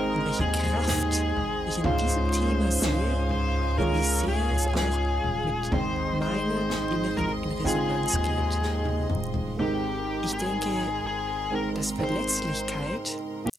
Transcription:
Already playing: sub bass G#1, steel-string acoustic guitar G#3 C4 D#4 G#4, felt piano G#3 C4 D#4 C5, string section G#4 D#5 C6, lead electric guitar A#4
0.39 sub bass D#2, lead electric guitar G#4, kick
0.64 floor tom
0.87 steel-string acoustic guitar G#3 C4 D#4 G#4, lead electric guitar G#4, snare
1.36 sub bass G#1, floor tom
1.83 sub bass C#2, felt piano G#2 G#3 C#4 F4 F5, steel-string acoustic guitar C#3 G#3 C#4 F4 G#4, lead electric guitar C5, string section F5 G#5, kick, floor tom
2.80 sub bass C#2, snare
3.29 lead electric guitar C5, floor tom
3.77 steel-string acoustic guitar G#3 C#4 F4 G#4, felt piano G#3 C#4 F4 C#5, lead electric guitar A#4, kick
4.25 sub bass C#2, lead electric guitar G#4
4.50 floor tom
4.74 steel-string acoustic guitar G#3 C#4 F4 G#4, lead electric guitar G#4, snare
5.23 sub bass D#1, floor tom
5.70 sub bass G#1, steel-string acoustic guitar G#2 D#3 G#3 C4 D#4 G#4, felt piano G#2 D#3 G#3 C4 D#4 C5, lead electric guitar C5, string section D#5 C6, kick, floor tom
6.22 lead electric guitar C5
6.70 snare
7.17 sub bass G#1, lead electric guitar A#4, floor tom
7.64 felt piano G#3 C4 D#4 F4, steel-string acoustic guitar G#3 C4 D#4 G#4, lead electric guitar G#4, kick
8.13 sub bass D#2, kick
8.37 floor tom
8.61 steel-string acoustic guitar G#3 C4 D#4 G#4, snare
8.85 high tom
9.10 sub bass D#1, mid tom
9.34 floor tom
9.58 sub bass G#1, felt piano G#2 D#3 G#3 C4 D#4 A#4, lead electric guitar G4, string section A#4 A#5 C6
10.33 lead electric guitar G#4
11.03 sub bass G#1, lead electric guitar G#4
11.51 felt piano G#3 C4 D#4 A#4
11.55 lead electric guitar A#4
11.99 felt piano G#3 C4 D#4 C5
12.04 lead electric guitar C5
13.44 sub bass D#1, felt piano A#2 F3 A#3 D#4 A#4, lead electric guitar G4, string section F5 D#6

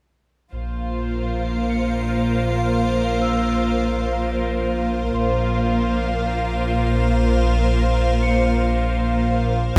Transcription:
0.53 sub bass A#1, double bass section A#1, cello section A#2, violin section F4 C5 F5, ambient pad A#4 C5 F5
1.69 celesta C#7
3.22 celesta E6
5.14 double bass section A#1, sub bass A#1, cello section A#2, violin section F4 C5 F5, ambient pad A#4 C5 F5, celesta C5 C6
8.22 celesta C#7

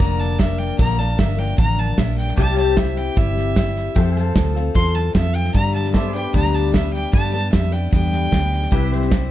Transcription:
Already playing: pedal steel guitar A#4 D5 F5
0.00 fingered electric bass F1, steel-string acoustic guitar A#2 D3 F3 A#3 D4 A#4, fiddle A#5, kick, snare
0.19 fiddle A5, snare
0.39 steel-string acoustic guitar F3 A#3 D4 A#4, fiddle E5, kick, snare, hi-hat pedal
0.58 fiddle G5, snare
0.78 fingered electric bass A#1, steel-string acoustic guitar A#2 D3 F3 A#3 D4 A#4, fiddle A#5, kick, snare
0.98 steel-string acoustic guitar F3 A#3 D4 A#4, fiddle A5, snare
1.17 fingered electric bass G1, steel-string acoustic guitar F3 A#3 D4 A#4, fiddle E5, kick, snare, hi-hat pedal
1.37 steel-string acoustic guitar F3 A#3 D4 A#4, fiddle G5, snare
1.58 fingered electric bass A1, steel-string acoustic guitar D3 F3 A#3 D4 A#4, fiddle A#5, kick, snare
1.78 fiddle A5, snare
1.97 fingered electric bass A#1, steel-string acoustic guitar F3 A#3 D4 A#4, fiddle E5, kick, snare, hi-hat pedal
2.18 fiddle G5, snare
2.28 snare
2.37 fingered electric bass C2, steel-string acoustic guitar C3 G3 C4 E4 G4, pedal steel guitar G4 D5 F5, fiddle A5, kick, snare
2.57 pedal steel guitar E5, fiddle A5, snare
2.64 pedal steel guitar C5
2.75 steel-string acoustic guitar G3 C4 E4 G4, fiddle E5, kick, snare, hi-hat pedal
2.95 steel-string acoustic guitar C4 E4 G4, fiddle G5, snare
3.15 fingered electric bass G1, steel-string acoustic guitar C3 G3 C4 E4 G4, fiddle E5, kick, snare
3.37 snare
3.55 steel-string acoustic guitar G3 C4 E4 G4, kick, snare, hi-hat pedal
3.76 snare
3.95 fingered electric bass F2, steel-string acoustic guitar F3 C4 F4 A4, pedal steel guitar G4 C5 E5, kick, snare
4.16 pedal steel guitar F5, snare
4.21 pedal steel guitar A4
4.34 fingered electric bass D2, steel-string acoustic guitar F3 C4 F4 A4, kick, snare, hi-hat pedal
4.54 steel-string acoustic guitar C4 F4 A4, snare
4.75 fingered electric bass E2, steel-string acoustic guitar C4 F4 A4, fiddle C6, kick, snare
4.95 fiddle A5, snare
5.13 fingered electric bass F2, steel-string acoustic guitar F3 C4 F4 A4, fiddle E5, kick, snare, hi-hat pedal
5.35 fiddle G5, snare
5.45 snare
5.54 steel-string acoustic guitar G2 D3 G3 B3 D4 B4, fingered electric bass G2, fiddle A#5, kick, snare
5.74 fiddle A5, snare
5.85 snare
5.93 steel-string acoustic guitar G3 B3 D4 B4, pedal steel guitar A4 C5 D5, fiddle E5, kick, snare, hi-hat pedal
6.13 steel-string acoustic guitar G3 B3 D4 B4, pedal steel guitar B4, fiddle G5, snare
6.19 pedal steel guitar G4
6.33 fingered electric bass D2, steel-string acoustic guitar G2 D3 G3 B3 D4 B4, fiddle A#5, kick, snare
6.44 snare
6.54 fiddle A5, snare
6.73 steel-string acoustic guitar G3 B3 D4 B4, fiddle E5, kick, snare, hi-hat pedal
6.93 fiddle G5, snare
7.13 steel-string acoustic guitar G2 D3 G3 B3 D4 B4, fingered electric bass G2, fiddle A5, kick, snare
7.32 steel-string acoustic guitar G3 B3 D4 B4, fiddle A5, snare
7.52 fingered electric bass F2, steel-string acoustic guitar G3 B3 D4 B4, fiddle E5, kick, snare, hi-hat pedal
7.71 steel-string acoustic guitar G3 B3 D4 B4, fiddle G5, snare
7.92 fingered electric bass E2, steel-string acoustic guitar G2 D3 G3 B3 D4 B4, fiddle G5, kick, snare
8.13 snare
8.31 fingered electric bass D2, steel-string acoustic guitar G3 B3 D4 B4, kick, snare, hi-hat pedal
8.52 snare
8.62 snare
8.71 fingered electric bass C2, steel-string acoustic guitar C3 G3 C4 E4 C5, pedal steel guitar G4 B4 E5, kick, snare
8.92 pedal steel guitar C5, snare
9.02 snare
9.10 steel-string acoustic guitar G3 C4 E4 C5, kick, snare, hi-hat pedal

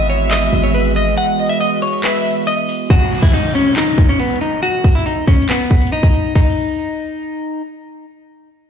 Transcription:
Already playing: 808-style bass G#1, ambient pad E3 G#3 B3 F#4, violin section E5
0.10 clean electric guitar C#5, closed hi-hat
0.31 clean electric guitar D#5, clap, closed hi-hat
0.53 808-style bass G#1
0.64 clean electric guitar C#5
0.74 clean electric guitar B4, closed hi-hat
0.80 closed hi-hat
0.85 closed hi-hat
0.90 closed hi-hat
0.96 clean electric guitar D#5, closed hi-hat
1.17 clean electric guitar F#5, closed hi-hat
1.39 violin section D#5, closed hi-hat
1.46 clean electric guitar E5, closed hi-hat
1.53 closed hi-hat
1.60 clean electric guitar D#5, closed hi-hat
1.82 clean electric guitar C#5, closed hi-hat
1.88 closed hi-hat
1.93 closed hi-hat
1.98 closed hi-hat
2.04 clean electric guitar B4, violin section E5, clap, closed hi-hat
2.11 closed hi-hat
2.18 closed hi-hat
2.25 closed hi-hat
2.31 closed hi-hat
2.36 closed hi-hat
2.42 closed hi-hat
2.47 clean electric guitar D#5, closed hi-hat
2.69 open hi-hat
2.90 clean electric guitar F#4, kick, closed hi-hat, downlifter
3.12 closed hi-hat
3.19 clean electric guitar E4, kick, closed hi-hat
3.26 closed hi-hat
3.33 clean electric guitar D#4, closed hi-hat
3.55 clean electric guitar C#4, closed hi-hat
3.76 clean electric guitar D#4, clap, closed hi-hat
3.98 kick
4.09 clean electric guitar C#4
4.19 clean electric guitar B3, closed hi-hat
4.25 closed hi-hat
4.30 closed hi-hat
4.36 closed hi-hat
4.41 clean electric guitar D#4, closed hi-hat
4.63 clean electric guitar F#4, closed hi-hat
4.84 kick, closed hi-hat
4.92 clean electric guitar E4, closed hi-hat
4.99 closed hi-hat
5.06 clean electric guitar D#4, closed hi-hat
5.27 clean electric guitar C#4, kick, closed hi-hat
5.35 closed hi-hat
5.42 closed hi-hat
5.49 clean electric guitar B3, clap, closed hi-hat
5.56 closed hi-hat
5.64 closed hi-hat
5.71 kick, closed hi-hat
5.76 closed hi-hat
5.82 closed hi-hat
5.87 closed hi-hat
5.92 clean electric guitar D#4, closed hi-hat
6.03 kick, closed hi-hat
6.14 closed hi-hat
6.35 clean electric guitar D#4, kick, crash

